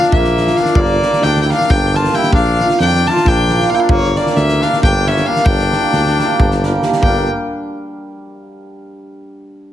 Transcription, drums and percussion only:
0.02 snare
0.12 kick
0.25 snare
0.37 snare
0.47 snare
0.57 snare
0.65 snare
0.75 kick
1.02 snare
1.13 snare
1.23 snare
1.36 snare
1.50 snare
1.61 snare
1.70 kick
1.95 snare
2.05 snare
2.13 snare
2.23 snare
2.33 kick
2.60 snare
2.70 snare
2.80 snare
2.93 snare
3.07 snare
3.16 snare
3.26 kick
3.49 snare
3.60 snare
3.89 kick
4.16 snare
4.26 snare
4.36 snare
4.49 snare
4.61 snare
4.73 snare
4.83 kick
5.07 snare
5.17 snare
5.36 snare
5.46 kick
5.59 snare
5.72 snare
5.93 snare
6.06 snare
6.19 snare
6.40 kick
6.51 snare
6.63 snare
6.83 snare
6.93 snare
7.03 kick

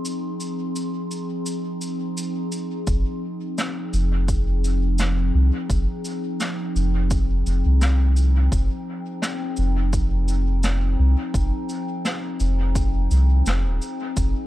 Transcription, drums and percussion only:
0.05 cabasa
0.40 cabasa
0.76 cabasa
1.11 cabasa
1.46 cabasa
1.81 cabasa
2.17 cabasa
2.52 cabasa
2.87 kick, cabasa
3.58 snare, cabasa
3.93 cabasa
4.28 kick, cabasa
4.64 cabasa
4.98 snare, cabasa
5.70 kick, cabasa
6.05 cabasa
6.40 snare, cabasa
6.76 cabasa
7.11 kick, cabasa
7.46 cabasa
7.81 snare, cabasa
8.17 cabasa
8.52 kick, cabasa
9.22 snare, cabasa
9.57 cabasa
9.93 kick, cabasa
10.28 cabasa
10.63 snare, cabasa
11.34 kick, cabasa
11.69 cabasa
12.05 snare, cabasa
12.40 cabasa
12.75 kick, cabasa
13.11 cabasa
13.46 snare, cabasa
13.82 cabasa
14.17 kick, cabasa

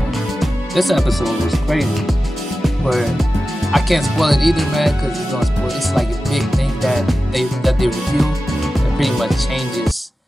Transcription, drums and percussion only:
0.00 muted conga
0.13 finger snap, snare, open hi-hat, shaker
0.28 closed hi-hat, high conga, shaker
0.41 kick, snare, closed hi-hat, shaker
0.70 open hi-hat, shaker
0.84 closed hi-hat, muted conga, shaker
0.98 kick, closed hi-hat, shaker
1.11 closed hi-hat, muted conga, high conga
1.26 open hi-hat, shaker
1.39 closed hi-hat, low conga, shaker
1.53 kick, snare, closed hi-hat, shaker
1.68 closed hi-hat, shaker
1.80 open hi-hat, high conga, low conga, shaker
1.95 finger snap, closed hi-hat, low conga, shaker
2.09 kick, closed hi-hat, shaker
2.24 snare, shaker
2.36 open hi-hat, shaker
2.51 closed hi-hat, high conga, shaker
2.64 kick, snare, closed hi-hat, shaker
2.92 open hi-hat, muted conga, shaker
3.06 closed hi-hat, shaker
3.19 kick, closed hi-hat, shaker
3.34 closed hi-hat, muted conga, high conga
3.48 open hi-hat, shaker
3.62 closed hi-hat, low conga, shaker
3.75 kick, snare, closed hi-hat, shaker
3.90 closed hi-hat, shaker
4.03 open hi-hat, high conga, low conga, shaker
4.18 finger snap, closed hi-hat, low conga, shaker
4.31 kick, closed hi-hat, shaker
4.45 muted conga
4.59 finger snap, snare, open hi-hat, shaker
4.73 closed hi-hat, high conga, shaker
4.86 kick, snare, closed hi-hat, shaker
5.14 open hi-hat, shaker
5.29 closed hi-hat, muted conga, shaker
5.42 kick, closed hi-hat, shaker
5.56 closed hi-hat, muted conga, high conga
5.69 open hi-hat, shaker
5.84 closed hi-hat, low conga, shaker
5.97 kick, snare, closed hi-hat, shaker
6.12 closed hi-hat, shaker
6.25 open hi-hat, high conga, low conga, shaker
6.40 finger snap, closed hi-hat, low conga, shaker
6.53 kick, closed hi-hat, shaker
6.67 snare
6.81 open hi-hat, shaker
6.96 closed hi-hat, high conga, shaker
7.08 kick, snare, closed hi-hat, shaker
7.36 open hi-hat, muted conga, shaker
7.51 closed hi-hat, shaker
7.64 kick, closed hi-hat, shaker
7.79 closed hi-hat, muted conga, high conga
7.92 open hi-hat, shaker
8.07 closed hi-hat, low conga, shaker
8.19 kick, snare, closed hi-hat, shaker
8.35 closed hi-hat, shaker
8.47 open hi-hat, high conga, low conga, shaker
8.62 finger snap, closed hi-hat, low conga, shaker
8.75 kick, closed hi-hat, shaker
8.89 muted conga
9.03 finger snap, snare, open hi-hat, shaker
9.17 closed hi-hat, high conga, shaker
9.30 kick, snare, closed hi-hat, shaker
9.58 open hi-hat, shaker
9.73 closed hi-hat, muted conga, shaker
9.86 kick, closed hi-hat, shaker

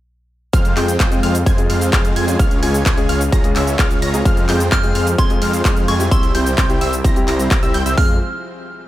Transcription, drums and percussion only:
0.53 kick, closed hi-hat, cabasa
0.65 closed hi-hat, cabasa
0.77 clap, open hi-hat
0.88 closed hi-hat, cabasa
1.00 kick, clap, closed hi-hat, cabasa
1.12 closed hi-hat, cabasa
1.23 open hi-hat
1.35 closed hi-hat, cabasa
1.46 kick, closed hi-hat, cabasa
1.58 closed hi-hat, cabasa
1.70 open hi-hat
1.81 closed hi-hat, cabasa
1.93 kick, clap, closed hi-hat, cabasa
2.05 closed hi-hat, cabasa
2.16 open hi-hat
2.28 closed hi-hat, cabasa
2.39 kick, closed hi-hat, cabasa
2.51 closed hi-hat, cabasa
2.63 open hi-hat
2.74 closed hi-hat, cabasa
2.86 kick, clap, closed hi-hat, cabasa
2.98 closed hi-hat, cabasa
3.09 open hi-hat
3.21 closed hi-hat, cabasa
3.32 kick, closed hi-hat, cabasa
3.44 closed hi-hat, cabasa
3.56 clap, open hi-hat
3.67 closed hi-hat, cabasa
3.79 kick, clap, closed hi-hat, cabasa
3.91 closed hi-hat, cabasa
4.02 open hi-hat
4.14 closed hi-hat, cabasa
4.25 kick, closed hi-hat, cabasa
4.37 closed hi-hat, cabasa
4.49 clap, open hi-hat
4.60 closed hi-hat, cabasa
4.72 kick, clap, closed hi-hat, cabasa
4.83 closed hi-hat, cabasa
4.95 open hi-hat
5.07 closed hi-hat, cabasa
5.18 kick, closed hi-hat, cabasa
5.30 closed hi-hat, cabasa
5.42 open hi-hat
5.53 closed hi-hat, cabasa
5.65 kick, clap, closed hi-hat, cabasa
5.77 closed hi-hat, cabasa
5.88 open hi-hat
6.00 closed hi-hat, cabasa
6.11 kick, closed hi-hat, cabasa
6.23 closed hi-hat, cabasa
6.35 open hi-hat
6.46 closed hi-hat, cabasa
6.58 kick, clap, closed hi-hat, cabasa
6.70 closed hi-hat, cabasa
6.81 open hi-hat
6.93 closed hi-hat, cabasa
7.04 kick, closed hi-hat, cabasa
7.16 closed hi-hat, cabasa
7.28 clap, open hi-hat
7.39 closed hi-hat, cabasa
7.51 kick, clap, closed hi-hat, cabasa
7.63 closed hi-hat, cabasa
7.74 open hi-hat
7.86 closed hi-hat, cabasa
7.98 kick, open hi-hat

